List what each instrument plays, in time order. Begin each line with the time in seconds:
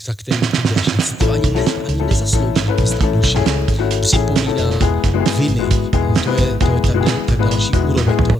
0.31 snare
0.42 snare
0.53 snare
0.65 snare
0.76 snare
0.87 snare
0.99 snare
1.20 fingered electric bass A1, upright piano A3 C#4 E4 A4, kick, closed hi-hat
1.44 fingered electric bass B1, kick, closed hi-hat
1.54 upright piano A3 C#4 E4 A4, snare
1.66 snare, closed hi-hat
1.77 muted fingered electric bass stroke
1.88 fingered electric bass C#2, closed hi-hat
1.99 upright piano A3 C#4 E4 A4
2.11 fingered electric bass G#1, kick, closed hi-hat
2.33 fingered electric bass A1, upright piano A3 C#4 E4 A4, kick, closed hi-hat
2.56 snare, closed hi-hat
2.68 upright piano A3 C#4 E4 B4
2.78 fingered electric bass A#1, kick, closed hi-hat
2.90 snare
3.01 fingered electric bass A1, upright piano A3 C#4 E4 A4, kick, closed hi-hat
3.23 fingered electric bass B1, kick, snare, closed hi-hat
3.34 upright piano A3 C#4 E4 G#4, snare
3.46 fingered electric bass C#2, snare, closed hi-hat
3.68 fingered electric bass G#1, kick, closed hi-hat
3.78 upright piano A3 C#4 E4 F#4
3.91 closed hi-hat
4.12 fingered electric bass A1, upright piano A3 C#4 E4 G#4, kick, closed hi-hat
4.36 snare, closed hi-hat
4.46 upright piano A3 C#4 E4 A4
4.58 fingered electric bass F1, closed hi-hat
4.71 snare
4.80 fingered electric bass E1, upright piano G#3 B3 E4 G#4, kick, closed hi-hat
5.03 fingered electric bass F#1, kick, snare, closed hi-hat
5.14 upright piano G#3 B3 E4 F#4
5.20 upright piano G#4
5.26 snare, closed hi-hat
5.37 muted fingered electric bass stroke
5.48 fingered electric bass G#1, closed hi-hat
5.59 upright piano G#3 B3 E4 F#4
5.71 kick, closed hi-hat
5.93 fingered electric bass E1, upright piano G#3 B3 E4 G#4, kick, closed hi-hat
6.15 snare, closed hi-hat
6.26 upright piano G#3 B3 E4 B4
6.38 fingered electric bass F#1, kick, closed hi-hat
6.49 fingered electric bass G#1
6.61 fingered electric bass E1, upright piano G#3 B3 E4 G#4, kick, closed hi-hat
6.84 fingered electric bass F#1, kick, closed hi-hat
6.94 upright piano G#3 B3 E4 F#4
7.01 upright piano G#4
7.06 snare, closed hi-hat
7.17 muted fingered electric bass stroke
7.28 fingered electric bass G#1, kick, closed hi-hat
7.39 upright piano G#3 B3 E4 B4
7.51 closed hi-hat
7.73 fingered electric bass E1, upright piano G#3 B3 E4 F#4, kick, closed hi-hat
7.96 snare
8.07 upright piano G#3 B3 E4 G#4
8.18 fingered electric bass A#1, mid tom
8.30 floor tom